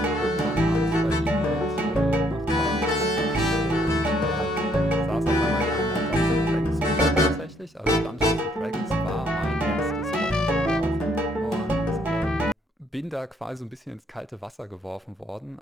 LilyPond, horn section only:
\new Staff \with { instrumentName = "Horn section" } { \time 4/4 \key a \mixolydian \tempo 4 = 172 << { <a a'>4. <g g'>4 <a a'>8 <a a'>8 <fis fis'>8~ | <fis fis'>4. r4. <b b'>4 | <a a'>4. <g g'>4 <a a'>8 <a a'>8 <fis fis'>8~ | <fis fis'>2~ <fis fis'>8 r8 <b b'>4 |
<a a'>4. <g g'>4 r4 <a a'>8 | <a d' fis' a'>8 <a d' fis' a'>8 r4. <a e' g' a'>8 r8 <a e' g' a'>8 | r1 | r1 |
r1 | } \\ { fis'4. e'4 fis'8 e'8 d'8~ | d'4. r4. g'4 | fis'4. e'4 fis'8 e'8 d'8~ | d'2 r4 g'4 |
fis'4. e'4 r4 fis'8 | r1 | r1 | r1 |
r1 | } >> }